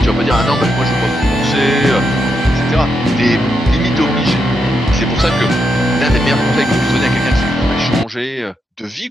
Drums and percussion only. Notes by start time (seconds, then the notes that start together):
0.01 kick, crash
0.31 kick
0.61 snare, crash
1.22 kick, crash
1.84 snare, crash
2.45 kick, crash
2.75 kick
3.05 snare, crash
3.66 kick, crash
4.26 snare, crash
4.88 kick, crash
5.18 kick
5.49 snare, crash
6.09 kick, crash
6.70 snare, crash
7.31 kick, crash
7.62 kick
7.92 snare, crash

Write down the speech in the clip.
Tu vas pas dire ah non, ben moi je veux pas trop forcer, euh, etc. T'es limite obligé. Et c'est pour ça que l'un des meilleurs conseils qu'on puisse donner à quelqu'un qui voudrait changer euh, de vie,